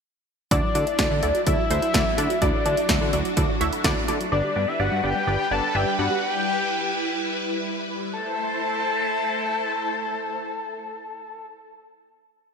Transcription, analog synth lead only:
0, 0, Header, 1, 2, 480
1, 0, Start_track
1, 0, Tempo, 476190
1, 517, Time_signature, 4, 2, 24, 8
1, 12636, End_track
2, 0, Start_track
2, 0, Title_t, "Analog synth lead"
2, 0, Program_c, 0, 81
2, 517, Note_on_c, 0, 74, 102
2, 1437, Note_off_c, 0, 74, 0
2, 1478, Note_on_c, 0, 76, 121
2, 2437, Note_on_c, 0, 74, 99
2, 2452, Note_off_c, 0, 76, 0
2, 3157, Note_off_c, 0, 74, 0
2, 4357, Note_on_c, 0, 74, 94
2, 4719, Note_on_c, 0, 76, 86
2, 4734, Note_off_c, 0, 74, 0
2, 4838, Note_on_c, 0, 78, 93
2, 4853, Note_off_c, 0, 76, 0
2, 5079, Note_on_c, 0, 79, 92
2, 5094, Note_off_c, 0, 78, 0
2, 5308, Note_off_c, 0, 79, 0
2, 5314, Note_on_c, 0, 79, 111
2, 5558, Note_on_c, 0, 81, 106
2, 5573, Note_off_c, 0, 79, 0
2, 5797, Note_on_c, 0, 79, 106
2, 5812, Note_off_c, 0, 81, 0
2, 6029, Note_off_c, 0, 79, 0
2, 6035, Note_on_c, 0, 78, 99
2, 6259, Note_off_c, 0, 78, 0
2, 6275, Note_on_c, 0, 79, 105
2, 7196, Note_off_c, 0, 79, 0
2, 8198, Note_on_c, 0, 81, 95
2, 11554, Note_off_c, 0, 81, 0
2, 12636, End_track
0, 0, End_of_file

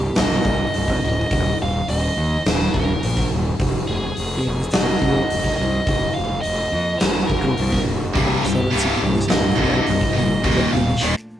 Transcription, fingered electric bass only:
0, 0, Header, 1, 2, 480
1, 0, Start_track
1, 0, Key_signature, -3, "minor"
1, 0, Tempo, 571429
1, 1098, Time_signature, 4, 2, 24, 8
1, 9384, End_track
2, 0, Start_track
2, 0, Title_t, "Fingered electric bass"
2, 0, Program_c, 0, 33
2, 143, Note_on_c, 0, 24, 87
2, 304, Note_off_c, 0, 24, 0
2, 378, Note_on_c, 0, 24, 75
2, 541, Note_off_c, 0, 24, 0
2, 635, Note_on_c, 0, 24, 76
2, 791, Note_off_c, 0, 24, 0
2, 872, Note_on_c, 0, 26, 82
2, 1029, Note_off_c, 0, 26, 0
2, 1107, Note_on_c, 0, 27, 93
2, 1266, Note_off_c, 0, 27, 0
2, 1351, Note_on_c, 0, 27, 95
2, 1509, Note_off_c, 0, 27, 0
2, 1579, Note_on_c, 0, 27, 78
2, 1740, Note_off_c, 0, 27, 0
2, 1820, Note_on_c, 0, 39, 95
2, 1981, Note_off_c, 0, 39, 0
2, 2065, Note_on_c, 0, 27, 96
2, 2224, Note_off_c, 0, 27, 0
2, 2307, Note_on_c, 0, 27, 88
2, 2465, Note_off_c, 0, 27, 0
2, 2547, Note_on_c, 0, 34, 85
2, 2705, Note_off_c, 0, 34, 0
2, 2786, Note_on_c, 0, 27, 83
2, 2945, Note_off_c, 0, 27, 0
2, 3024, Note_on_c, 0, 29, 96
2, 3183, Note_off_c, 0, 29, 0
2, 3270, Note_on_c, 0, 29, 91
2, 3427, Note_off_c, 0, 29, 0
2, 3510, Note_on_c, 0, 29, 76
2, 3667, Note_off_c, 0, 29, 0
2, 3751, Note_on_c, 0, 29, 99
2, 3907, Note_off_c, 0, 29, 0
2, 3984, Note_on_c, 0, 29, 94
2, 4143, Note_off_c, 0, 29, 0
2, 4217, Note_on_c, 0, 29, 93
2, 4378, Note_off_c, 0, 29, 0
2, 4475, Note_on_c, 0, 29, 83
2, 4630, Note_off_c, 0, 29, 0
2, 4707, Note_on_c, 0, 36, 76
2, 4865, Note_off_c, 0, 36, 0
2, 4929, Note_on_c, 0, 29, 102
2, 5093, Note_off_c, 0, 29, 0
2, 5183, Note_on_c, 0, 29, 94
2, 5342, Note_off_c, 0, 29, 0
2, 5420, Note_on_c, 0, 29, 78
2, 5580, Note_off_c, 0, 29, 0
2, 5646, Note_on_c, 0, 41, 93
2, 5811, Note_off_c, 0, 41, 0
2, 5889, Note_on_c, 0, 29, 86
2, 6053, Note_off_c, 0, 29, 0
2, 6131, Note_on_c, 0, 29, 73
2, 6294, Note_off_c, 0, 29, 0
2, 6372, Note_on_c, 0, 36, 80
2, 6535, Note_off_c, 0, 36, 0
2, 6614, Note_on_c, 0, 29, 77
2, 6849, Note_off_c, 0, 29, 0
2, 6849, Note_on_c, 0, 24, 95
2, 7013, Note_off_c, 0, 24, 0
2, 7093, Note_on_c, 0, 24, 89
2, 7256, Note_off_c, 0, 24, 0
2, 7332, Note_on_c, 0, 24, 78
2, 7495, Note_off_c, 0, 24, 0
2, 7576, Note_on_c, 0, 24, 96
2, 7738, Note_off_c, 0, 24, 0
2, 7819, Note_on_c, 0, 24, 85
2, 7980, Note_off_c, 0, 24, 0
2, 8053, Note_on_c, 0, 24, 88
2, 8216, Note_off_c, 0, 24, 0
2, 8297, Note_on_c, 0, 24, 79
2, 8459, Note_off_c, 0, 24, 0
2, 8536, Note_on_c, 0, 31, 85
2, 8775, Note_off_c, 0, 31, 0
2, 8775, Note_on_c, 0, 27, 92
2, 8938, Note_off_c, 0, 27, 0
2, 9013, Note_on_c, 0, 27, 94
2, 9177, Note_off_c, 0, 27, 0
2, 9253, Note_on_c, 0, 27, 90
2, 9384, Note_off_c, 0, 27, 0
2, 9384, End_track
0, 0, End_of_file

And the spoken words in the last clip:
a jugar para, para el Tottenham en este partido creo que apostar al City puede ser buena idea. Creo que Jack Grealish